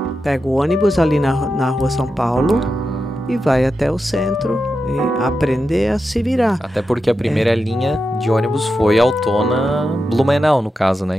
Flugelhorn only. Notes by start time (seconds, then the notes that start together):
0.69 D5
0.97 B4
1.25 G4
4.14 D5
4.45 C5
4.75 B4
7.70 F#4
8.27 G#4
8.56 A4
8.85 B4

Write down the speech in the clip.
pega o ônibus ali na, na rua São Paulo Aham. E vai até o centro e aprender a se virar. Até porque a É. primeira linha de ônibus foi Autona Blumenau, no caso, né?